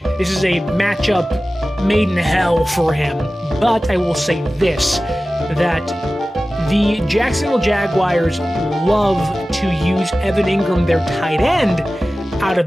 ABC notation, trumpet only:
X:1
M:4/4
L:1/8
Q:1/4=191
K:Dm
V:1 name="Trumpet"
z8 | z8 | z8 | z6 z A- |
A G A F2 A2 B | ^c G2 F E3 A- | A G A F2 A2 B | ^c c2 A c3 A- |
A G A F2 A2 B | ^c G2 F E3 A |]